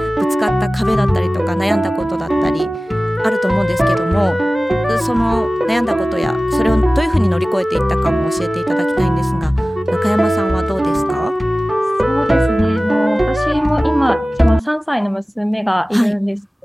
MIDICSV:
0, 0, Header, 1, 4, 480
1, 0, Start_track
1, 0, Tempo, 604230
1, 1343, Time_signature, 7, 3, 24, 8
1, 4215, Tempo, 610376
1, 8055, Tempo, 601805
1, 11571, End_track
2, 0, Start_track
2, 0, Title_t, "Clarinet"
2, 0, Program_c, 0, 71
2, 0, Note_on_c, 0, 69, 84
2, 175, Note_on_c, 0, 66, 81
2, 187, Note_off_c, 0, 69, 0
2, 513, Note_off_c, 0, 66, 0
2, 649, Note_on_c, 0, 67, 81
2, 880, Note_on_c, 0, 66, 74
2, 892, Note_off_c, 0, 67, 0
2, 1110, Note_on_c, 0, 64, 72
2, 1122, Note_off_c, 0, 66, 0
2, 1339, Note_on_c, 0, 62, 78
2, 1351, Note_off_c, 0, 64, 0
2, 1581, Note_on_c, 0, 64, 71
2, 1593, Note_off_c, 0, 62, 0
2, 1802, Note_off_c, 0, 64, 0
2, 1807, Note_on_c, 0, 66, 85
2, 2062, Note_off_c, 0, 66, 0
2, 2290, Note_on_c, 0, 69, 79
2, 2522, Note_on_c, 0, 71, 89
2, 2534, Note_off_c, 0, 69, 0
2, 2778, Note_on_c, 0, 72, 87
2, 2790, Note_off_c, 0, 71, 0
2, 3023, Note_on_c, 0, 74, 96
2, 3035, Note_off_c, 0, 72, 0
2, 3135, Note_on_c, 0, 69, 82
2, 3147, Note_off_c, 0, 74, 0
2, 3387, Note_on_c, 0, 71, 85
2, 3399, Note_off_c, 0, 69, 0
2, 3618, Note_on_c, 0, 72, 79
2, 3630, Note_off_c, 0, 71, 0
2, 3846, Note_on_c, 0, 74, 81
2, 3858, Note_off_c, 0, 72, 0
2, 3977, Note_on_c, 0, 64, 90
2, 3989, Note_off_c, 0, 74, 0
2, 4232, Note_on_c, 0, 66, 78
2, 4244, Note_off_c, 0, 64, 0
2, 4481, Note_on_c, 0, 64, 77
2, 4493, Note_off_c, 0, 66, 0
2, 4646, Note_on_c, 0, 67, 58
2, 4658, Note_off_c, 0, 64, 0
2, 4727, Note_on_c, 0, 66, 82
2, 4739, Note_off_c, 0, 67, 0
2, 5429, Note_on_c, 0, 64, 72
2, 5441, Note_off_c, 0, 66, 0
2, 5681, Note_on_c, 0, 66, 79
2, 5693, Note_off_c, 0, 64, 0
2, 6032, Note_on_c, 0, 69, 77
2, 6044, Note_off_c, 0, 66, 0
2, 6165, Note_on_c, 0, 67, 71
2, 6176, Note_off_c, 0, 69, 0
2, 6400, Note_on_c, 0, 66, 77
2, 6412, Note_off_c, 0, 67, 0
2, 6652, Note_on_c, 0, 69, 81
2, 6664, Note_off_c, 0, 66, 0
2, 6876, Note_off_c, 0, 69, 0
2, 6882, Note_on_c, 0, 71, 78
2, 7095, Note_off_c, 0, 71, 0
2, 7119, Note_on_c, 0, 64, 73
2, 7468, Note_off_c, 0, 64, 0
2, 7715, Note_on_c, 0, 66, 70
2, 7765, Note_off_c, 0, 66, 0
2, 7834, Note_on_c, 0, 69, 87
2, 8459, Note_off_c, 0, 69, 0
2, 8490, Note_on_c, 0, 69, 60
2, 8556, Note_on_c, 0, 67, 81
2, 8568, Note_off_c, 0, 69, 0
2, 8788, Note_on_c, 0, 66, 75
2, 8799, Note_off_c, 0, 67, 0
2, 9019, Note_off_c, 0, 66, 0
2, 9024, Note_on_c, 0, 66, 81
2, 9259, Note_on_c, 0, 67, 77
2, 9271, Note_off_c, 0, 66, 0
2, 9521, Note_on_c, 0, 69, 79
2, 9533, Note_off_c, 0, 67, 0
2, 9745, Note_on_c, 0, 71, 87
2, 9757, Note_off_c, 0, 69, 0
2, 9861, Note_off_c, 0, 71, 0
2, 9878, Note_on_c, 0, 69, 75
2, 10109, Note_on_c, 0, 71, 89
2, 10121, Note_off_c, 0, 69, 0
2, 10355, Note_on_c, 0, 72, 79
2, 10367, Note_off_c, 0, 71, 0
2, 10590, Note_on_c, 0, 74, 78
2, 10602, Note_off_c, 0, 72, 0
2, 10721, Note_on_c, 0, 62, 80
2, 10733, Note_off_c, 0, 74, 0
2, 10948, Note_off_c, 0, 62, 0
2, 10957, Note_on_c, 0, 64, 73
2, 11194, Note_off_c, 0, 64, 0
2, 11441, Note_on_c, 0, 62, 74
2, 11571, Note_off_c, 0, 62, 0
2, 11571, End_track
3, 0, Start_track
3, 0, Title_t, "Felt piano"
3, 0, Program_c, 1, 0
3, 133, Note_on_c, 1, 62, 77
3, 310, Note_off_c, 1, 62, 0
3, 378, Note_on_c, 1, 78, 63
3, 730, Note_off_c, 1, 78, 0
3, 862, Note_on_c, 1, 69, 58
3, 1037, Note_off_c, 1, 69, 0
3, 1108, Note_on_c, 1, 71, 60
3, 1281, Note_off_c, 1, 71, 0
3, 1352, Note_on_c, 1, 64, 79
3, 1699, Note_off_c, 1, 64, 0
3, 1829, Note_on_c, 1, 62, 80
3, 2002, Note_off_c, 1, 62, 0
3, 2061, Note_on_c, 1, 66, 65
3, 2409, Note_off_c, 1, 66, 0
3, 2537, Note_on_c, 1, 69, 61
3, 2712, Note_off_c, 1, 69, 0
3, 2776, Note_on_c, 1, 83, 58
3, 2950, Note_off_c, 1, 83, 0
3, 3013, Note_on_c, 1, 64, 73
3, 3362, Note_off_c, 1, 64, 0
3, 3491, Note_on_c, 1, 62, 74
3, 3666, Note_off_c, 1, 62, 0
3, 3732, Note_on_c, 1, 66, 69
3, 4082, Note_off_c, 1, 66, 0
3, 4209, Note_on_c, 1, 69, 68
3, 4385, Note_off_c, 1, 69, 0
3, 4451, Note_on_c, 1, 71, 62
3, 4626, Note_off_c, 1, 71, 0
3, 4689, Note_on_c, 1, 64, 77
3, 5038, Note_off_c, 1, 64, 0
3, 5173, Note_on_c, 1, 62, 75
3, 5346, Note_off_c, 1, 62, 0
3, 5413, Note_on_c, 1, 66, 65
3, 5761, Note_off_c, 1, 66, 0
3, 5891, Note_on_c, 1, 69, 58
3, 6067, Note_off_c, 1, 69, 0
3, 6139, Note_on_c, 1, 71, 55
3, 6313, Note_off_c, 1, 71, 0
3, 6377, Note_on_c, 1, 64, 73
3, 6728, Note_off_c, 1, 64, 0
3, 6858, Note_on_c, 1, 62, 75
3, 7033, Note_off_c, 1, 62, 0
3, 7097, Note_on_c, 1, 66, 66
3, 7447, Note_off_c, 1, 66, 0
3, 7574, Note_on_c, 1, 69, 59
3, 7749, Note_off_c, 1, 69, 0
3, 7813, Note_on_c, 1, 71, 63
3, 7988, Note_off_c, 1, 71, 0
3, 8052, Note_on_c, 1, 64, 85
3, 8405, Note_off_c, 1, 64, 0
3, 8535, Note_on_c, 1, 62, 78
3, 8711, Note_off_c, 1, 62, 0
3, 8774, Note_on_c, 1, 66, 64
3, 9125, Note_off_c, 1, 66, 0
3, 9253, Note_on_c, 1, 69, 68
3, 9430, Note_off_c, 1, 69, 0
3, 9497, Note_on_c, 1, 71, 67
3, 9672, Note_off_c, 1, 71, 0
3, 9738, Note_on_c, 1, 64, 87
3, 10086, Note_off_c, 1, 64, 0
3, 10215, Note_on_c, 1, 62, 82
3, 10390, Note_off_c, 1, 62, 0
3, 10451, Note_on_c, 1, 66, 68
3, 10802, Note_off_c, 1, 66, 0
3, 10926, Note_on_c, 1, 69, 66
3, 11104, Note_off_c, 1, 69, 0
3, 11170, Note_on_c, 1, 71, 63
3, 11347, Note_off_c, 1, 71, 0
3, 11410, Note_on_c, 1, 64, 86
3, 11571, Note_off_c, 1, 64, 0
3, 11571, End_track
4, 0, Start_track
4, 0, Title_t, "Upright bass"
4, 0, Program_c, 2, 32
4, 0, Note_on_c, 2, 33, 64
4, 117, Note_off_c, 2, 33, 0
4, 382, Note_on_c, 2, 36, 69
4, 702, Note_off_c, 2, 36, 0
4, 739, Note_on_c, 2, 36, 76
4, 846, Note_off_c, 2, 36, 0
4, 858, Note_on_c, 2, 42, 75
4, 1501, Note_off_c, 2, 42, 0
4, 1589, Note_on_c, 2, 38, 68
4, 1906, Note_off_c, 2, 38, 0
4, 1942, Note_on_c, 2, 38, 73
4, 2155, Note_off_c, 2, 38, 0
4, 2306, Note_on_c, 2, 33, 82
4, 2515, Note_off_c, 2, 33, 0
4, 2780, Note_on_c, 2, 33, 79
4, 2990, Note_off_c, 2, 33, 0
4, 3015, Note_on_c, 2, 35, 86
4, 3121, Note_off_c, 2, 35, 0
4, 3264, Note_on_c, 2, 42, 73
4, 3471, Note_off_c, 2, 42, 0
4, 3738, Note_on_c, 2, 33, 75
4, 4055, Note_off_c, 2, 33, 0
4, 4099, Note_on_c, 2, 33, 75
4, 4203, Note_off_c, 2, 33, 0
4, 4223, Note_on_c, 2, 38, 66
4, 4855, Note_off_c, 2, 38, 0
4, 4939, Note_on_c, 2, 35, 68
4, 5253, Note_off_c, 2, 35, 0
4, 5290, Note_on_c, 2, 35, 77
4, 5502, Note_off_c, 2, 35, 0
4, 5651, Note_on_c, 2, 42, 77
4, 5863, Note_off_c, 2, 42, 0
4, 6134, Note_on_c, 2, 36, 71
4, 6348, Note_off_c, 2, 36, 0
4, 6378, Note_on_c, 2, 38, 85
4, 6484, Note_off_c, 2, 38, 0
4, 6619, Note_on_c, 2, 33, 60
4, 6832, Note_off_c, 2, 33, 0
4, 7098, Note_on_c, 2, 36, 74
4, 7417, Note_off_c, 2, 36, 0
4, 7455, Note_on_c, 2, 36, 74
4, 7562, Note_off_c, 2, 36, 0
4, 7573, Note_on_c, 2, 42, 74
4, 8211, Note_off_c, 2, 42, 0
4, 8296, Note_on_c, 2, 38, 71
4, 8617, Note_off_c, 2, 38, 0
4, 8660, Note_on_c, 2, 38, 75
4, 8872, Note_off_c, 2, 38, 0
4, 9019, Note_on_c, 2, 33, 81
4, 9232, Note_off_c, 2, 33, 0
4, 9497, Note_on_c, 2, 33, 74
4, 9710, Note_off_c, 2, 33, 0
4, 9731, Note_on_c, 2, 35, 88
4, 9841, Note_off_c, 2, 35, 0
4, 9969, Note_on_c, 2, 42, 72
4, 10184, Note_off_c, 2, 42, 0
4, 10449, Note_on_c, 2, 33, 76
4, 10770, Note_off_c, 2, 33, 0
4, 10813, Note_on_c, 2, 33, 76
4, 10916, Note_off_c, 2, 33, 0
4, 10921, Note_on_c, 2, 38, 76
4, 11353, Note_off_c, 2, 38, 0
4, 11408, Note_on_c, 2, 38, 93
4, 11571, Note_off_c, 2, 38, 0
4, 11571, End_track
0, 0, End_of_file